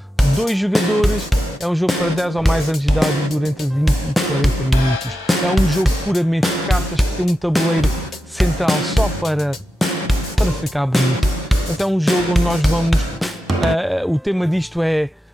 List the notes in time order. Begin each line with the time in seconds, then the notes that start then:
0.19 kick, closed hi-hat
0.33 closed hi-hat
0.47 closed hi-hat
0.75 snare, closed hi-hat
1.04 kick, closed hi-hat
1.18 closed hi-hat
1.32 kick, closed hi-hat
1.61 closed hi-hat
1.89 snare, closed hi-hat
2.18 closed hi-hat
2.46 kick, closed hi-hat
2.60 closed hi-hat
2.74 closed hi-hat
2.88 kick
3.02 snare, closed hi-hat
3.31 closed hi-hat
3.45 closed hi-hat
3.59 closed hi-hat
3.87 kick, closed hi-hat
4.16 snare, closed hi-hat
4.44 kick, closed hi-hat
4.72 kick, crash
5.01 closed hi-hat
5.29 snare, closed hi-hat
5.57 kick, closed hi-hat
5.72 closed hi-hat
5.86 kick, closed hi-hat
6.15 closed hi-hat
6.43 snare, closed hi-hat
6.71 kick, closed hi-hat
6.99 kick, closed hi-hat
7.28 closed hi-hat
7.55 snare, closed hi-hat
7.84 kick, closed hi-hat
8.12 closed hi-hat
8.40 kick, closed hi-hat
8.68 snare, closed hi-hat
8.97 kick, closed hi-hat
9.25 closed hi-hat
9.39 closed hi-hat
9.53 closed hi-hat
9.81 snare, closed hi-hat
10.10 kick, closed hi-hat
10.24 closed hi-hat
10.38 kick, closed hi-hat
10.66 closed hi-hat
10.95 snare, closed hi-hat
11.23 kick, closed hi-hat
11.51 kick, closed hi-hat
11.66 closed hi-hat
11.79 closed hi-hat
12.07 snare, closed hi-hat
12.36 kick, closed hi-hat
12.50 closed hi-hat
12.64 kick, closed hi-hat
12.93 kick, closed hi-hat
13.21 snare
13.50 mid tom
13.63 floor tom